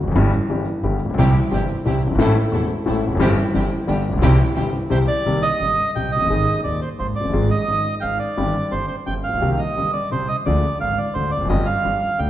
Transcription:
0.03 upright bass E1, grand piano E2
0.07 upright bass F1, grand piano F2 F#2
0.12 upright bass F#1 G1, grand piano G1 G2 E3 G3 G4
0.16 grand piano C4
0.50 upright bass G1, grand piano G1 G2 E3 G3 C4 G4
0.83 upright bass G1, grand piano G1 G2 D3 G3 B3 G4
1.05 upright bass A1, grand piano A1
1.10 upright bass A#1, grand piano A#1
1.14 upright bass B1, grand piano B1
1.18 upright bass C2, grand piano C2 C3 E3 G3 C4 G4, string section C4 E4 G4
1.52 upright bass G1, grand piano G1 G2 E3 G3 C4 G4, string section C4 E4 G4
1.85 upright bass C2, grand piano C2 C3 E3 G3 C4 G4, string section C4 E4 G4
2.07 upright bass F#1, grand piano F#1
2.11 grand piano G1, upright bass G1
2.15 grand piano G#1 A1 A2 E3 A3 C4 A4, upright bass G#1
2.19 upright bass A1, string section C4 E4 A4
2.52 grand piano E1 E2 E3 A3 C4 A4, upright bass E1, string section C4 E4 A4
2.86 grand piano A1 A2 E3 A3 C4 A4, upright bass A1, string section C4 E4 A4
3.07 upright bass E1, grand piano E2
3.12 upright bass F1, grand piano F2 F#2
3.17 upright bass F#1, grand piano G1 G2 E3 G3 C4 G4, string section C4
3.21 upright bass G1, string section E4 G4
3.54 grand piano G1 G2 E3 G3 C4 G4, upright bass G1, string section C4 E4 G4
3.87 grand piano G1 G2 D3 G3 B3 G4, upright bass G1, string section B3 D4 G4
4.09 grand piano A1, upright bass A1
4.13 upright bass A#1, grand piano A#1
4.18 upright bass B1, grand piano B1, string section C4
4.22 upright bass C2, grand piano C2 C3 E3 G3 C4 G4, string section E4 G4
4.56 upright bass G1, grand piano G1 G2 E3 G3 C4 G4, string section C4 E4 G4
4.90 grand piano C2 C3 E3 G3 C4 G4, upright bass C2, string section C4 E4 G4, bandoneon C5
5.08 bandoneon D5
5.26 grand piano C2 C3 D#3 A#3 C4 G4, upright bass C2
5.42 bandoneon D#5
5.60 upright bass G1, grand piano G1 G2
5.96 upright bass C2, grand piano C2 C3, bandoneon G5
6.12 bandoneon D#5
6.17 grand piano F1, upright bass F1
6.22 grand piano F#1, upright bass F#1
6.26 grand piano G1, upright bass G1
6.30 grand piano G#1 G#2 D#3 G#3 C4 G#4, upright bass G#1
6.64 grand piano D#1 D#2, upright bass D#2, bandoneon D5
6.81 bandoneon C5
6.99 grand piano G#1 G#2, upright bass G#1, bandoneon C5
7.16 bandoneon D5
7.20 grand piano F1, upright bass F1
7.25 grand piano F#1, upright bass F#1
7.29 grand piano G1 G#1 G#2 F3 G#3 C4, upright bass G1
7.33 upright bass G#1, grand piano G#4
7.50 bandoneon D#5
7.68 grand piano G#1 G#2, upright bass G#1
8.00 grand piano G#1 G#2, upright bass G#1, bandoneon F5 G5
8.19 bandoneon D5
8.37 grand piano G1 G2 D#3 G3 C4 G4, upright bass G1
8.71 grand piano G1 G2, upright bass G1, bandoneon C5
8.88 bandoneon C5
9.06 grand piano G1 G2, upright bass G1, bandoneon G5
9.24 bandoneon F5
9.29 grand piano A1, upright bass A1
9.33 grand piano A#1 B1, upright bass A#1
9.38 upright bass B1, grand piano C2 C3 D#3 A#3 C4 G4
9.42 upright bass C2
9.54 bandoneon F5
9.58 bandoneon D#5
9.77 upright bass G1, grand piano G1 G2
9.93 bandoneon D5
10.12 grand piano C2 C3, upright bass C2, bandoneon C5
10.28 bandoneon D#5
10.46 grand piano D2 D3 F3 G#3 D4 G#4, upright bass D2, bandoneon D5
10.81 grand piano G#1 G#2, upright bass G#1, bandoneon F5
10.98 bandoneon D5
11.14 grand piano D2 D3, upright bass D2, bandoneon C5
11.31 bandoneon D5
11.37 upright bass E1, grand piano E2
11.41 upright bass F1, grand piano F2
11.45 upright bass F#1, grand piano F#2, bandoneon D#5
11.50 grand piano G1 G2 F3 C4 D4 G4, upright bass G1
11.66 bandoneon F5
11.84 grand piano G1 G2, upright bass G1
12.19 grand piano D2 D3, upright bass D2, bandoneon G5

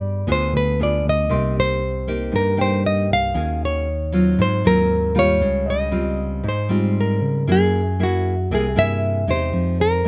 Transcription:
Already playing: tine electric piano G2, nylon-string guitar G3 B3 F4 G#4 D5, grand piano B5
0.27 tine electric piano D2, nylon-string guitar D3 B3 F4 G#4
0.32 nylon-string guitar C5
0.54 tine electric piano D2, nylon-string guitar B4
0.80 nylon-string guitar B3 F4 G#4 D5
1.05 tine electric piano D2
1.09 nylon-string guitar D#5
1.29 tine electric piano C2, nylon-string guitar C3 A#3 D#4 G4, grand piano C6
1.60 nylon-string guitar C5
2.07 nylon-string guitar A#3 D#4 G4
2.32 nylon-string guitar G2 A#4, tine electric piano G2
2.57 tine electric piano G2, nylon-string guitar A#3 D#4 G4, grand piano G5
2.61 nylon-string guitar C5
2.86 nylon-string guitar D#5
3.11 tine electric piano C2, nylon-string guitar F5
3.34 tine electric piano D#2, nylon-string guitar D#3 C#4 F#4 G#4
3.65 nylon-string guitar C#5
4.12 nylon-string guitar F#3 C4 F4
4.39 tine electric piano G#2, nylon-string guitar G#2 C5
4.64 tine electric piano D#2, nylon-string guitar F#3 C4 F4 A#4
5.15 tine electric piano D#2, nylon-string guitar G3 F4, grand piano F5
5.19 nylon-string guitar C#5
5.41 tine electric piano C#2, nylon-string guitar C#3
5.66 grand piano D#5
5.70 nylon-string guitar D#5
5.91 nylon-string guitar G3 C4 F4
6.44 nylon-string guitar G#2, tine electric piano G#2
6.49 nylon-string guitar C5
6.69 tine electric piano G#2, nylon-string guitar G3 C4 F4
7.01 nylon-string guitar A#4
7.21 tine electric piano C#3
7.47 tine electric piano F#2, nylon-string guitar F#3 A#3 E4 G#4
7.52 nylon-string guitar G#4
7.99 nylon-string guitar A#3 E4 F#4 G#4
8.51 tine electric piano C2, nylon-string guitar C3 A#3 E4 G#4
8.76 tine electric piano G2, nylon-string guitar A#3 E4 G#4 E5
9.27 tine electric piano E2, nylon-string guitar G#3 D#4 G4 C5
9.53 tine electric piano F2, nylon-string guitar F3
9.80 nylon-string guitar A#4, grand piano C5
10.05 nylon-string guitar D#4

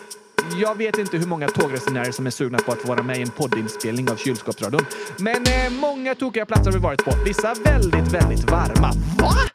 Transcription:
0.11 shaker
0.38 cross-stick, shaker
0.51 shaker
0.66 shaker
0.94 cross-stick, shaker
1.06 shaker
1.22 shaker
1.48 cross-stick, shaker
1.60 cross-stick, shaker
1.76 shaker
1.87 cross-stick, shaker
2.04 shaker
2.15 shaker
2.31 shaker
2.58 cross-stick, shaker
2.70 shaker
2.86 shaker
2.98 cross-stick
3.14 shaker
3.25 shaker
3.42 shaker
3.52 cross-stick
3.68 shaker
3.80 shaker
3.96 shaker
4.07 cross-stick, shaker
4.24 shaker
4.35 shaker
4.51 shaker
4.63 shaker
4.79 cross-stick, shaker
4.91 shaker
5.06 shaker
5.18 shaker
5.34 cross-stick, shaker
5.46 kick, snare
6.56 analog synth bass G#1, kick, shaker
6.71 shaker
6.99 cross-stick, shaker
7.11 kick, shaker
7.26 shaker
7.39 cross-stick
7.55 shaker
7.66 analog synth bass A1, kick, shaker
7.82 shaker
7.93 analog synth bass E2, cross-stick
8.09 shaker
8.21 analog synth bass A1, kick, shaker
8.37 shaker
8.48 analog synth bass A1, cross-stick, shaker
8.65 shaker
8.76 analog synth bass G#1, kick, shaker
8.92 shaker
9.19 analog synth bass B1, cross-stick, shaker
9.31 kick, shaker

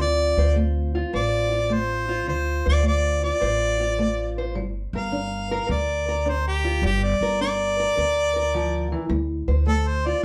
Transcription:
Already playing: steel-string acoustic guitar C4 F4
0.00 upright bass D2, steel-string acoustic guitar D3, harmonica D5
0.37 upright bass D2, steel-string acoustic guitar C5
0.56 steel-string acoustic guitar A3
0.95 steel-string acoustic guitar F4
1.13 upright bass A1, steel-string acoustic guitar A2 C5, harmonica D5
1.52 steel-string acoustic guitar F4
1.70 steel-string acoustic guitar A3, harmonica C5
2.09 steel-string acoustic guitar F4
2.27 upright bass D2, steel-string acoustic guitar D3, harmonica C5
2.66 upright bass D2, steel-string acoustic guitar C5, harmonica D5
2.83 steel-string acoustic guitar A3
2.87 harmonica D5
3.23 steel-string acoustic guitar F4, harmonica D5
3.41 upright bass A1, steel-string acoustic guitar A2 C5
3.81 steel-string acoustic guitar F4
3.99 steel-string acoustic guitar A3
4.38 steel-string acoustic guitar C5
4.55 upright bass G1, steel-string acoustic guitar G3
4.93 upright bass G1, steel-string acoustic guitar A#4, harmonica F5
5.12 steel-string acoustic guitar D4
5.51 steel-string acoustic guitar A#4
5.69 upright bass D2, steel-string acoustic guitar D3 A#4, harmonica D5
6.08 steel-string acoustic guitar A#4
6.26 steel-string acoustic guitar D4, harmonica C5
6.48 harmonica G4
6.64 steel-string acoustic guitar F4
6.82 upright bass G1, steel-string acoustic guitar G3, harmonica G4
7.03 harmonica D5
7.21 upright bass G1, steel-string acoustic guitar A#4
7.41 steel-string acoustic guitar D4, harmonica D5
7.80 steel-string acoustic guitar A#4
7.97 upright bass D2, steel-string acoustic guitar D3 A#4
8.36 steel-string acoustic guitar A#4
8.54 steel-string acoustic guitar F3
8.92 steel-string acoustic guitar E3
9.10 upright bass D2, steel-string acoustic guitar D3
9.48 upright bass D2, steel-string acoustic guitar C5
9.67 steel-string acoustic guitar A3, harmonica A4
9.88 harmonica C5
10.06 steel-string acoustic guitar F4, harmonica D5

